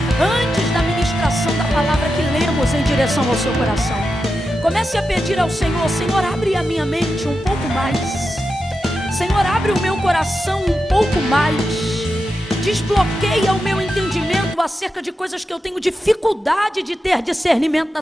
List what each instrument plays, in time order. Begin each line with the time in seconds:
Already playing: distorted electric guitar E2 B2 E3
0.09 picked electric bass A1, distorted electric guitar A2 E3 A3, lead electric guitar C5, kick, open hi-hat
0.35 picked electric bass A1
0.54 picked electric bass A1, lead electric guitar E5, snare, open hi-hat
0.78 distorted electric guitar A2 E3 A3, kick
0.88 lead electric guitar F5
1.02 picked electric bass G1, kick, open hi-hat
1.25 picked electric bass A1, kick
1.47 picked electric bass A1, distorted electric guitar A2 E3 A3, lead electric guitar E5, snare, open hi-hat
1.71 picked electric bass D2, distorted electric guitar A2 E3 A3, lead electric guitar D5, kick
1.84 snare
1.93 picked electric bass E1, distorted electric guitar E2 B2 E3, kick, open hi-hat
2.16 picked electric bass E1, lead electric guitar E5
2.39 picked electric bass E1, snare, open hi-hat
2.63 picked electric bass E1, distorted electric guitar E2 B2 E3, lead electric guitar E5, kick
2.86 picked electric bass A1, distorted electric guitar A2 E3 A3, kick, snare
2.97 kick
3.08 picked electric bass G2, lead electric guitar D5
3.21 snare
3.31 picked electric bass A1, lead electric guitar C5, snare
3.54 picked electric bass A1, distorted electric guitar A2 E3 A3, floor tom
3.66 floor tom
3.78 picked electric bass A1, distorted electric guitar A2 E3 A3, lead electric guitar G5, kick, open hi-hat
3.98 picked electric bass A1, distorted electric guitar A2 E3 A3
4.03 lead electric guitar E5
4.23 picked electric bass A1, lead electric guitar D#5, snare, open hi-hat
4.46 picked electric bass A1, lead electric guitar D5
4.68 picked electric bass E2, lead electric guitar C5, open hi-hat
4.93 picked electric bass A1, lead electric guitar D5
5.15 picked electric bass A1, lead electric guitar C5, snare, open hi-hat
5.38 picked electric bass A1, lead electric guitar A4
5.61 picked electric bass A1, distorted electric guitar A2 E3 A3, lead electric guitar G4, kick, open hi-hat
5.75 snare
5.85 picked electric bass A1, distorted electric guitar A2 E3 A3, lead electric guitar A4
6.06 picked electric bass A1, lead electric guitar A4, snare, open hi-hat
6.31 picked electric bass A1
6.54 picked electric bass A1, open hi-hat
6.77 picked electric bass A1
7.00 picked electric bass A1, snare, open hi-hat
7.23 picked electric bass G1
7.46 picked electric bass F1, distorted electric guitar F2 C3 F3, kick, open hi-hat
7.60 snare
7.69 picked electric bass F1, distorted electric guitar F2 C3 F3, lead electric guitar F5
7.82 lead electric guitar E5
7.91 picked electric bass F1, lead electric guitar F5, snare, open hi-hat
8.03 lead electric guitar G5
8.14 picked electric bass F1, lead electric guitar F5
8.26 lead electric guitar E5
8.38 picked electric bass C2, lead electric guitar F5, open hi-hat
8.50 lead electric guitar G5
8.60 picked electric bass F1, lead electric guitar F5
8.72 lead electric guitar E5
8.83 picked electric bass F1, lead electric guitar F5, snare, open hi-hat
8.96 lead electric guitar G5
9.07 picked electric bass F1, lead electric guitar A5
9.20 snare
9.29 picked electric bass F1, distorted electric guitar F2 C3 F3, kick, open hi-hat
9.42 snare
9.53 picked electric bass F1, distorted electric guitar F2 C3 F3
9.75 picked electric bass F1, lead electric guitar A5, snare, open hi-hat
9.98 picked electric bass F1, lead electric guitar G5
10.21 picked electric bass F1, lead electric guitar F5, open hi-hat
10.45 picked electric bass F1, lead electric guitar E5
10.67 picked electric bass F1, lead electric guitar D5, kick
10.90 picked electric bass F1, lead electric guitar C5, kick
11.01 snare
11.12 picked electric bass A1, distorted electric guitar A2 E3 A3, lead electric guitar A4, kick, crash
11.17 distorted electric guitar A3
11.36 picked electric bass A1, distorted electric guitar A2 E3 A3, lead electric guitar A4
11.58 picked electric bass A1, snare, open hi-hat
11.82 picked electric bass A1
12.04 picked electric bass E2, open hi-hat
12.28 picked electric bass A1, distorted electric guitar A2 E3 A3
12.50 picked electric bass A1, distorted electric guitar A2 E3 A3, snare, open hi-hat
12.73 picked electric bass A1
12.86 snare
12.95 picked electric bass A1, distorted electric guitar A2 E3 A3, kick, open hi-hat
13.09 snare
13.20 picked electric bass A1, distorted electric guitar A2 E3 A3
13.42 picked electric bass A1, snare, open hi-hat
13.65 picked electric bass A1, lead electric guitar A5
13.76 lead electric guitar E5
13.88 picked electric bass A1, lead electric guitar G5, open hi-hat
14.00 lead electric guitar E5
14.08 picked electric bass A1, distorted electric guitar A2 E3 A3, lead electric guitar A5
14.21 lead electric guitar E5
14.31 picked electric bass A1, distorted electric guitar A2 E3 A3, lead electric guitar G5, snare, open hi-hat
14.44 lead electric guitar E5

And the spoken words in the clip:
antes da ministração da palavra que lemos em direção ao seu coração. Comece a pedir ao Senhor: Senhor, abre a minha mente um pouco mais. Senhor, abre o meu coração um pouco mais. Desbloqueia o meu entendimento acerca de coisas que eu tenho dificuldade de ter discernimento da